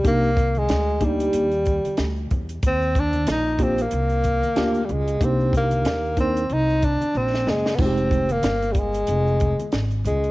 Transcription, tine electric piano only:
X:1
M:4/4
L:1/8
Q:"Swing 16ths" 1/4=93
K:Cm
V:1 name="Tine electric piano"
[B,DEG] z2 [B,DEG] z4 | z3 [B,DFG] z2 [B,DFG] z | [B,DEG]3 [B,DEB] z4 | [A,CEFG] z6 z |]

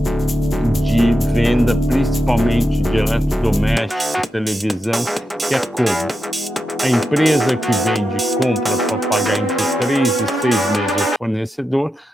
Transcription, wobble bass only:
X:1
M:4/4
L:1/16
Q:"Swing 16ths" 1/4=129
K:Dmix
V:1 name="Wobble bass" clef=bass
D,,,16- | D,,,16 | E,,, D,,3 z6 E,,, E,,,2 E,,,2 G,,,- | G,,,2 E,,2 E,,, E,,, z2 E,,,2 E,,, E,,,2 E,,,3 |
E,,, D,,3 z6 E,,, E,,,2 E,,,2 G,,,- | G,,,2 E,,2 E,,, E,,, z2 E,,,2 E,,3 E,,3 |]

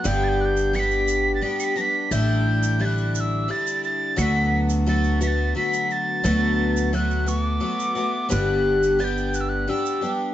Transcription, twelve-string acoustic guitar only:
X:1
M:3/4
L:1/8
Q:1/4=87
K:D
V:1 name="Twelve-string acoustic guitar"
[G,,D,G,B,DG]2 [G,B,DG]2 [G,B,DG] [G,B,DG] | [A,,D,G,DE]2 [D,G,DE]2 [D,G,DE]2 | [D,F,A,B,F]2 [F,A,B,F] [A,B,F] [F,A,B,F]2 | [D,F,A,B,F]2 [F,A,B,F] [A,B,F] [F,A,B,F] [A,B,F] |
[G,,D,G,B,DG]2 [G,B,DG]2 [G,B,DG] [G,B,DG] |]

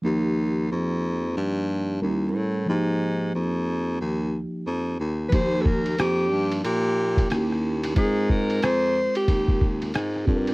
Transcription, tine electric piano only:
X:1
M:4/4
L:1/8
Q:"Swing 16ths" 1/4=91
K:Eb
V:1 name="Tine electric piano"
[F,B,EG]6 [G,_DE_FB]2 | [F,B,EG]6- [F,B,EG] z | [F,B,EG]6 [B,_D_F_G=G]2 | [A,CFAB]6- [A,CFAB] [CFG=AB] |]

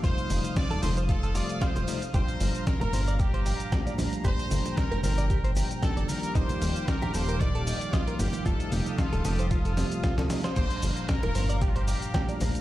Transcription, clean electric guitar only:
X:1
M:4/4
L:1/16
Q:"Swing 16ths" 1/4=114
K:Gm
V:1 name="Clean electric guitar"
F z4 A A c F A F z f c z2 | G z4 B c d G c G z g d z2 | G z4 B c d G c G z g d z2 | E z4 G A B E A E z e B z2 |
F z4 A A c F A C z F A z c | G z4 B c d G c G z g d z2 |]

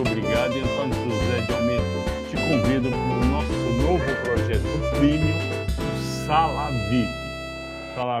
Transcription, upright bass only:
X:1
M:4/4
L:1/8
Q:"Swing" 1/4=209
K:C
V:1 name="Upright bass" clef=bass
C,,2 E,,2 A,,2 G,,2 | ^F,,2 E,,2 F,,2 D,,2 | G,,,2 A,,,2 B,,,2 D,,2 | C,,2 D,,2 E,,2 G,,2 |
C,,4 G,,4 | C,,8- | C,,8 |]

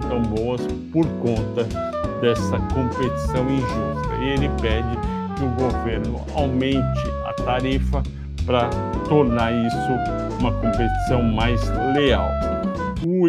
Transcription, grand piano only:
X:1
M:3/4
L:1/8
Q:"Swing" 1/4=179
K:Dlyd
V:1 name="Grand piano"
[A,CDFA] z2 [F,A,B,DF] z2 | [F,B,EAc] z [F,B,EAB]3 z | [G,CFBd] z [E,A,DGB]3 z | z2 [E,A,DGB] z [A,DGce] z |
z2 [F,B,EAc] z3 | [K:F#phr] z3 [F,B,EAc]2 [E,A,DGB] | z2 [F,B,EAc] z3 | z2 [G,CFBd] z3 |
z3 [F,B,EAc]2 [E,A,DGB] | z4 [E,A,DGB]2 | [E,A,DGB] z2 [A,DGce] z2 | [E,A,DGB] z2 [A,DGce] z2 |
z2 [F,B,EAc] z3 |]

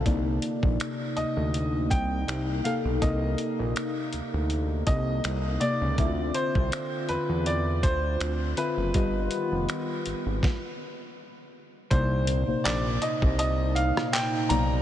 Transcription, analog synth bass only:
X:1
M:4/4
L:1/16
Q:"Swing 16ths" 1/4=81
K:Gm
V:1 name="Analog synth bass" clef=bass
C,,2 z B,,, z2 D,, D,,3 C,,2 C,,2 z =B,,, | C,,2 z B,,, z2 D,, D,,3 C,,2 C,,2 z _D,, | D,,2 z C,, z2 =E,, E,,3 D,,2 D,,2 z ^F,,, | G,,,2 z F,,, z2 _A,,, A,,, z8 |
[K:Cm] C,,3 B,,, B,,,2 z C,,4 z3 =B,,,2 |]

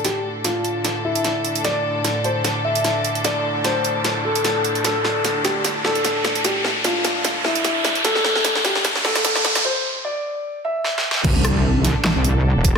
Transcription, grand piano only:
X:1
M:4/4
L:1/8
Q:"Swing 16ths" 1/4=150
K:Cmix
V:1 name="Grand piano"
G z F3 E3 | d3 c z e3 | d z c3 A3 | A3 G z A3 |
G z F3 E3 | A3 G z A3 | c z d3 e3 | z8 |]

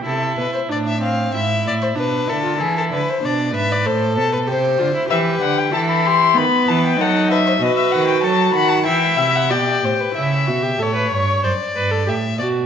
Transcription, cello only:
X:1
M:4/4
L:1/8
Q:1/4=95
K:Am
V:1 name="Cello" clef=bass
C, B,, A,,2 ^G,, A,, B,, D, | E, D, B,, ^G,, A,, B,, C, D, | E, D, E,2 ^D, E, ^F,2 | B,, ^D, ^F, D, E, C, B,, A,, |
^C, B,, A,, G,, ^F,, G,, A,, B,, |]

